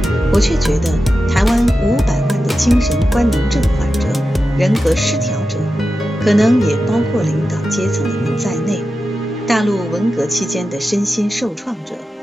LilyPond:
<<
  \new Staff \with { instrumentName = "Harp" } { \time 4/4 \key gis \minor \tempo 4 = 146 ais'8. b'4~ b'16 r8 ais'4 gis'8 | e''8. dis''4~ dis''16 cis''8 dis''8 cis''8 ais'8 | b'8. cis''4~ cis''16 r8 b'4 cis''8 | dis''8. cis''4~ cis''16 b'8 cis''8 b'8 gis'8 |
ais'8. b'4~ b'16 r8 ais'4 gis'8 | gis'2. r4 | r1 | }
  \new Staff \with { instrumentName = "Analog synth pad" } { \time 4/4 \key gis \minor <e gis fis'>1 | <e gis cis' gis'>1~ | <e gis cis' gis'>1 | <dis gis dis' gis'>1~ |
<dis gis dis' gis'>1 | <b, ais dis' gis'>1~ | <b, ais dis' gis'>1 | }
  \new Staff \with { instrumentName = "Synth pluck" } { \clef bass \time 4/4 \key gis \minor <e, gis b>8 b,8 e,8 e8 e,8 gis8 e,8 b8 | cis8 e8 cis8 gis8 cis8 cis'8 cis8 cis''8 | cis8 e8 cis8 gis8 cis8 cis'8 cis8 cis''8 | gis,8 b,8 gis,8 dis8 gis,8 gis8 gis,8 ais,8 |
gis,8 b,8 gis,8 dis8 gis,8 gis8 gis,8 ais8 | <b, dis gis ais>1~ | <b, dis gis ais>1 | }
  \new Staff \with { instrumentName = "808-style bass" } { \clef bass \time 4/4 \key gis \minor b,16. e,,16. e,,4 e,16. e,,16. e,8. e,,16 e,,8 | cis,8 cis16 cis4~ cis16 dis,8 cis,8 gis,16 cis,8. | b,,8. cis,4 cis8. cis4 cis,8 | r1 |
r1 | r1 | r1 | }
  \new DrumStaff \with { instrumentName = "Drums" } \drummode { \time 4/4 hh8. <hh bd>16 r8 <hh ss>8 hh8 <hh bd>8 r16 bd16 <hc hh sn>16 hh16 | <hh bd>8. <hh bd>16 r8 <hh ss>8 <hc hh sn>8 <hh bd>8 hh16 bd16 <hh ss>8 | hh8. <hh bd>16 r8 hh8 hh8 <hh bd>8 r8 <hc hh sn>32 hh32 hh32 hh32 | r4 r4 r4 r4 |
r4 r4 r4 r4 | r4 r4 r4 r4 | r4 r4 r4 r4 | }
>>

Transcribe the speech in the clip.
我却觉得台湾五百万的精神官能症患者、人格失调者，可能也包括领导阶层的人在内，大陆文革期间的身心受创者，